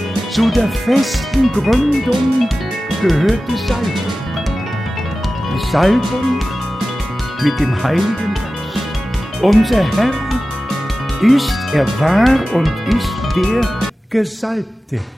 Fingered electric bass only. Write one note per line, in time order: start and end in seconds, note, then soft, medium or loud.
0.00 0.19 F#2 medium
0.35 0.50 D#2 medium
0.55 0.70 F#2 medium
1.14 1.22 D#2 medium
1.34 1.49 G#1 medium
1.53 1.68 C#2 medium
1.73 1.95 A1 medium
2.02 2.09 E2 medium
2.12 2.27 E2 medium
2.51 2.66 A1 medium
2.89 2.97 E2 medium
2.99 3.22 A2 medium
3.29 3.36 C#2 loud
3.49 3.56 E2 medium
3.58 4.11 F#2 medium
4.26 4.42 E2 medium
4.46 4.61 F#2 medium
5.03 5.11 E2 medium
5.25 5.40 A1 medium
5.43 5.58 F#2 medium
5.63 5.78 B1 medium
5.91 6.14 B1 medium
6.21 6.44 F#2 medium
6.50 6.73 B1 medium
6.81 6.96 B2 medium
7.09 7.25 B2 medium
7.39 7.54 B2 medium
7.58 7.81 F#2 medium
7.88 8.03 F#2 medium
8.17 8.46 F#2 medium
8.46 8.69 D#2 medium
8.75 8.98 D#2 medium
9.04 9.20 B1 medium
9.34 9.41 B1 medium
9.53 9.68 C#2 loud
9.83 10.05 C#2 medium
10.11 10.34 G#1 medium
10.41 10.64 C#2 medium
10.70 10.86 C#3 medium
11.00 11.15 C#3 medium
11.29 11.44 C#3 loud
11.48 11.71 F#2 loud
11.77 11.92 C#2 medium
12.07 12.38 C#2 loud
12.37 12.59 B2 medium
12.65 12.88 A2 medium
12.94 13.10 F#2 medium
13.23 13.31 C#2 medium
13.44 13.59 B1 medium
13.72 13.89 B1 medium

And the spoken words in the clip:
zu der festen Gründung gehört die Salbung. Die Salbung mit dem Heiligen Geist. Unser Herr ist, er war und ist der Gesalbte.